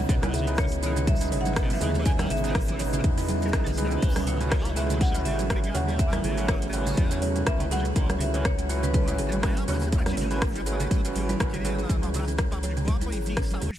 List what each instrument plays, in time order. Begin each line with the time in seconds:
Already playing: analog synth pad B2 C#3 G#3 B3, marimba F#5
0.09 analog synth bass C#2, tine electric piano D#4 E4 G#4 B4, kick, closed hi-hat, shaker
0.22 kalimba E4, cross-stick, closed hi-hat, high conga, shaker
0.33 kalimba G#4, marimba E5, open hi-hat, muted conga, low conga, shaker
0.47 tine electric piano D#4 E4 G#4 B4, closed hi-hat, shaker
0.58 kalimba C#4, marimba C#5, kick, cross-stick, closed hi-hat, shaker
0.72 closed hi-hat, muted conga, shaker
0.83 tine electric piano D#4 E4 G#4 B4, marimba C#5, open hi-hat, shaker
0.96 kalimba C#4, low conga, shaker
1.07 marimba E5, kick, closed hi-hat, muted conga, high conga, shaker
1.21 kalimba C#4, tine electric piano D#4 E4 G#4 B4, closed hi-hat, shaker
1.32 analog synth bass G#1, kalimba C#5, open hi-hat, low conga, shaker
1.41 marimba F#5
1.45 kalimba C#4, closed hi-hat, muted conga, high conga, shaker
1.56 tine electric piano D#4 E4 G#4 B4, kick, cross-stick, closed hi-hat, shaker
1.70 kalimba E4, marimba E5, closed hi-hat, high conga, shaker
1.81 analog synth bass D#2, tine electric piano D#4 E4 G#4 B4, kalimba G#4, open hi-hat, low conga, shaker
1.95 muted conga, shaker
2.06 kalimba C#4, tine electric piano D#4 E4 G#4 B4, marimba G#5, kick, closed hi-hat, shaker
2.19 cross-stick, closed hi-hat, high conga, shaker
2.30 analog synth bass G#1, marimba E5, open hi-hat, muted conga, low conga, shaker
2.44 kalimba C#4, tine electric piano D#4 E4 G#4 B4, closed hi-hat, shaker
2.55 kick, cross-stick, closed hi-hat, shaker
2.68 kalimba C#4, closed hi-hat, muted conga, shaker
2.79 tine electric piano D#4 E4 G#4 B4, kalimba C#5, open hi-hat, shaker
2.93 kalimba C#4, low conga, shaker
3.04 analog synth bass E2, kick, closed hi-hat, muted conga, high conga, shaker
3.17 tine electric piano D#4 E4 G#4 B4, kalimba E4, closed hi-hat, low conga, shaker
3.28 kalimba G#4, open hi-hat, high conga, shaker
3.42 closed hi-hat, muted conga, high conga, shaker
3.53 analog synth bass B1, kalimba C#4, tine electric piano D#4 E4 G#4 B4, kick, cross-stick, closed hi-hat, shaker
3.66 closed hi-hat, low conga, shaker
3.77 analog synth bass C#2, tine electric piano D#4 E4 G#4 B4, open hi-hat, high conga, shaker
3.91 kalimba C#4, closed hi-hat, muted conga, shaker
4.02 analog synth bass C#2, analog synth pad C#3 F#3 A3, kick, closed hi-hat, shaker
4.16 kalimba C#4, cross-stick, closed hi-hat, high conga, shaker
4.26 kalimba C#5, marimba C#5, open hi-hat, muted conga, low conga, shaker
4.41 kalimba C#4, tine electric piano C#4 E4 F#4 B4, closed hi-hat, shaker
4.52 kick, cross-stick, closed hi-hat, shaker
4.65 kalimba E4, closed hi-hat, muted conga, shaker
4.76 tine electric piano C#4 E4 F#4 B4, kalimba G#4, marimba E5, open hi-hat, shaker
4.89 low conga, shaker
5.01 kalimba C#4, marimba F#5, kick, closed hi-hat, muted conga, high conga, shaker
5.14 tine electric piano C#4 E4 F#4 B4, closed hi-hat, shaker
5.25 analog synth bass G#1, marimba E5, open hi-hat, low conga, shaker
5.39 kalimba C#4, closed hi-hat, muted conga, high conga, shaker
5.50 tine electric piano C#4 F#4 B4, kick, cross-stick, closed hi-hat, shaker
5.63 kalimba C#4, closed hi-hat, high conga, shaker
5.74 analog synth bass D#2, tine electric piano C#4 E4 F#4 B4, kalimba C#5, marimba F#5, open hi-hat, low conga, shaker
5.88 kalimba C#4, muted conga, shaker
5.99 tine electric piano C#4 E4 F#4 B4, marimba E5, kick, closed hi-hat, shaker
6.13 kalimba E4, cross-stick, closed hi-hat, high conga, shaker
6.24 analog synth bass G#1, kalimba G#4, open hi-hat, muted conga, low conga, shaker
6.37 tine electric piano C#4 E4 F#4 B4, closed hi-hat, shaker
6.48 kalimba C#4, marimba C#5, kick, cross-stick, closed hi-hat, shaker
6.62 closed hi-hat, muted conga, shaker
6.73 tine electric piano C#4 E4 F#4 B4, open hi-hat, shaker
6.86 kalimba C#4, low conga, shaker
6.97 analog synth bass E2, kick, closed hi-hat, muted conga, high conga, shaker
7.11 tine electric piano C#4 E4 F#4 B4, kalimba C#4, closed hi-hat, shaker
7.22 kalimba C#5, open hi-hat, high conga, shaker
7.36 kalimba C#4, closed hi-hat, muted conga, high conga, shaker
7.47 analog synth bass C#2, tine electric piano C#4 E4 F#4 B4, marimba E5, kick, cross-stick, closed hi-hat, shaker
7.60 kalimba E4, closed hi-hat, low conga, shaker
7.71 tine electric piano C#4 E4 F#4 B4, kalimba G#4, marimba F#5, open hi-hat, high conga, shaker
7.85 closed hi-hat, muted conga, shaker
7.96 analog synth bass C#2, kalimba C#4, tine electric piano C#4 E4 F#4 B4, kick, closed hi-hat, shaker
8.09 cross-stick, closed hi-hat, high conga, shaker
8.21 marimba E5, open hi-hat, muted conga, low conga, shaker
8.34 kalimba C#4, tine electric piano C#4 E4 F#4 B4, closed hi-hat, shaker
8.45 marimba C#5, kick, cross-stick, closed hi-hat, shaker
8.58 kalimba C#4, closed hi-hat, muted conga, shaker
8.69 tine electric piano C#4 E4 F#4 B4, kalimba C#5, marimba C#5, open hi-hat, shaker
8.83 kalimba C#4, marimba B4, low conga, shaker
8.94 marimba B4, kick, closed hi-hat, muted conga, high conga, shaker
9.08 tine electric piano C#4 E4 F#4 B4, kalimba E4, closed hi-hat, shaker
9.18 analog synth bass G#1, kalimba G#4, open hi-hat, low conga, shaker
9.32 closed hi-hat, muted conga, high conga, shaker
9.43 tine electric piano C#4 E4 F#4 B4, kalimba C#4, kick, cross-stick, closed hi-hat, shaker
9.57 closed hi-hat, high conga, shaker
9.68 analog synth bass D#2, tine electric piano C#4 E4 F#4 B4, marimba C#5, open hi-hat, low conga, shaker
9.82 kalimba C#4, muted conga, shaker
9.92 tine electric piano C#4 E4 F#4 B4, kick, closed hi-hat, shaker
10.06 kalimba C#4, cross-stick, closed hi-hat, high conga, shaker
10.17 analog synth bass G#1, kalimba C#5, open hi-hat, muted conga, low conga, shaker
10.31 kalimba C#4, tine electric piano C#4 E4 F#4 B4, closed hi-hat, shaker
10.42 kick, cross-stick, closed hi-hat, shaker
10.55 kalimba E4, closed hi-hat, muted conga, shaker
10.66 tine electric piano C#4 E4 F#4 B4, kalimba G#4, open hi-hat, shaker
10.80 closed hi-hat, low conga, shaker
10.91 kalimba C#4, kick, closed hi-hat, muted conga, high conga, shaker
11.05 tine electric piano C#4 E4 F#4 B4, closed hi-hat, shaker
11.15 analog synth bass G#1, open hi-hat, high conga, shaker
11.29 kalimba E4, closed hi-hat, muted conga, high conga, shaker
11.40 analog synth bass G#1, tine electric piano C#4 E4 F#4 B4, kalimba C#5, kick, cross-stick, closed hi-hat, shaker
11.54 kalimba C#4, closed hi-hat, high conga, low conga, shaker
11.64 tine electric piano C#4 E4 F#4 B4, kalimba G#4, open hi-hat, high conga, shaker
11.78 kalimba G#4, muted conga, shaker
11.89 analog synth bass C#2, kalimba C#4, kick, closed hi-hat, muted conga, shaker
12.03 closed hi-hat, high conga, shaker
12.14 open hi-hat, muted conga, low conga, shaker
12.28 kalimba C#4, shaker
12.38 kick, cross-stick, closed hi-hat, muted conga, shaker
12.52 kalimba C#4, closed hi-hat, shaker
12.63 kalimba C#5, open hi-hat, muted conga, shaker
12.77 kalimba C#4, closed hi-hat, low conga, shaker
12.88 kick, closed hi-hat, high conga, shaker
13.01 kalimba E4, closed hi-hat, muted conga, shaker
13.12 analog synth bass G#1, kalimba G#4, open hi-hat, shaker
13.26 closed hi-hat, muted conga, high conga, shaker
13.37 kalimba C#4, kick, cross-stick, closed hi-hat, shaker
13.51 closed hi-hat, muted conga, high conga, shaker
13.61 analog synth bass D#2, open hi-hat, low conga, shaker